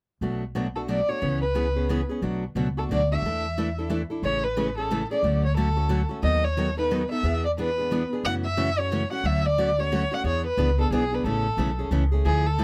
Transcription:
0.21 B1 B2 F#3 A3 D4 F#4
0.55 B2 F#3 A3 D4 F#4
0.76 A3 D4 F#4 A4
0.88 B2 F#3 A3 D4 F#4 D5
1.09 A3 D4 F#4 C#5
1.21 C#2 C#3 E3 B3 C#4 G#4
1.42 B4
1.54 C#3 E3 B3 C#4 G#4
1.76 B3 C#4 G#4
1.89 C#3 E3 B3 C#4 G#4
2.09 B3 C#4 G#4
2.22 B1 B2 F#3 A3 D4 F#4
2.55 C#2 B2 F#3 A3 D4 F#4
2.77 A3 D4 F#4 A4
2.89 D2 B2 F#3 A3 D4 F#4 D5
3.11 A3 D4 F#4 E5
3.22 E2 E3 A3 D4 E4 A4
3.58 E3 A3 D4 E4 A4
3.79 D4 E4 A4
3.90 E3 A3 D4 E4 A4
4.10 D4 E4 A4
4.22 A1 C#3 E3 A3 C#4 G#4 C#5
4.44 B4
4.57 C#3 E3 A3 C#4 G#4
4.78 A3 C#4 G#4 A4
4.91 C#3 E3 A3 C#4 G#4
5.11 A3 C#4 G#4 D5
5.23 D2 D3 F#3 A3 C#4 F#4
5.45 C#5
5.57 D3 F#3 A3 C#4 F#4 A4
5.77 A3 C#4 F#4
5.89 D3 F#3 A3 C#4 F#4
6.09 A3 C#4 F#4
6.23 D#2 D#3 F#3 B3 D#4 A4 D#5
6.44 C#5
6.57 D#3 F#3 B3 D#4 A4
6.77 B3 D#4 A4 B4
6.91 D#3 F#3 B3 D#4 A4
7.11 B3 D#4 A4 E5
7.23 E2 E3 B3 D4 G#4
7.45 D5
7.58 E3 B3 D4 G#4 B4
7.78 B3 D4 G#4
7.91 E3 B3 D4 G#4
8.13 B3 D4 G#4
8.24 F#2 C#3 E3 A3 C#4 F#4 F#5
8.45 E5
8.57 C#3 E3 A3 C#4 F#4
8.78 A3 C#4 F#4 C#5
8.92 C#3 E3 A3 C#4 F#4
9.11 A3 C#4 F#4 F#5
9.23 D2 D3 F#3 A3 C#4 F#4 E5
9.46 D5
9.58 D3 F#3 A3 C#4 F#4
9.78 A3 C#4 F#4 C#5
9.92 D3 F#3 A3 C#4 F#4
10.11 A3 C#4 F#4 F#5
10.24 E2 E3 B3 D4 G#4 C#5
10.47 B4
10.57 C#2 E3 B3 D4 G#4
10.78 B3 D4 G#4 A4
10.91 B1 E3 B3 D4 G#4
11.13 B3 D4 G#4 B4
11.24 A1 C#3 E3 A3 C#4 G#4 A4
11.57 B1 C#3 E3 A3 C#4 G#4
11.79 A3 C#4 G#4
11.91 C#2 C#3 E3 A3 C#4 G#4
12.12 A3 C#4 G#4
12.25 D2 D3 F3 A3 E4 G#4
12.46 A4
12.58 D3 F3 A3 E4

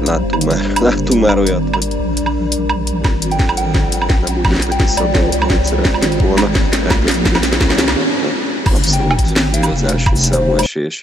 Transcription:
Already playing: A#1 G3 D4 A#4 D5
0.06 closed hi-hat
0.24 G1
0.33 low woodblock
0.41 closed hi-hat
0.51 closed hi-hat
0.76 closed hi-hat, low woodblock
1.11 closed hi-hat
1.29 G#1, low woodblock
1.47 closed hi-hat
1.74 low woodblock
1.82 closed hi-hat
1.91 closed hi-hat
1.99 A#1
2.17 closed hi-hat
2.26 low woodblock
2.52 closed hi-hat
2.69 low woodblock
2.87 closed hi-hat
3.04 G#1 G#3, kick, snare, riser, low woodblock
3.09 F4
3.22 closed hi-hat
3.31 G5, closed hi-hat
3.39 kick, snare
3.46 C5, low woodblock
3.57 G5, closed hi-hat
3.75 kick, snare
3.92 D#5, closed hi-hat
4.02 low woodblock
4.10 A#1, kick, snare
4.27 closed hi-hat
4.45 kick, snare, low woodblock
4.48 snare
4.50 snare
4.54 snare
4.56 snare
4.59 snare, closed hi-hat
4.71 G5, closed hi-hat
4.80 kick, snare
4.97 A#1 D5, closed hi-hat, low woodblock
5.15 kick, snare
5.32 C2, closed hi-hat
5.42 low woodblock
5.50 kick, snare
5.67 closed hi-hat
5.85 G#1, kick, snare
5.94 low woodblock
6.03 snare, closed hi-hat
6.12 closed hi-hat
6.20 kick
6.38 snare, closed hi-hat, low woodblock
6.55 kick, snare
6.73 snare, closed hi-hat
6.90 A#1, kick, snare, low woodblock
7.08 snare, closed hi-hat
7.11 closed hi-hat
7.14 closed hi-hat
7.25 kick, snare
7.35 snare, low woodblock
7.43 snare, closed hi-hat
7.53 snare, closed hi-hat
7.61 C2, kick, snare
7.70 snare
7.78 snare, closed hi-hat
7.88 snare, low woodblock
8.66 G1 G3, kick, crash, low woodblock
8.76 shaker
8.84 closed hi-hat
8.88 D4
8.93 G5, closed hi-hat, shaker
9.01 F#1 G5
9.11 D5, low woodblock
9.17 G#1 A#4, kick, closed hi-hat
9.28 shaker
9.36 snare
9.54 F5, closed hi-hat
9.63 low woodblock, shaker
9.72 F1
9.89 closed hi-hat
10.06 kick, low woodblock
10.16 shaker
10.24 closed hi-hat
10.33 C5, closed hi-hat, shaker
10.59 closed hi-hat, low woodblock

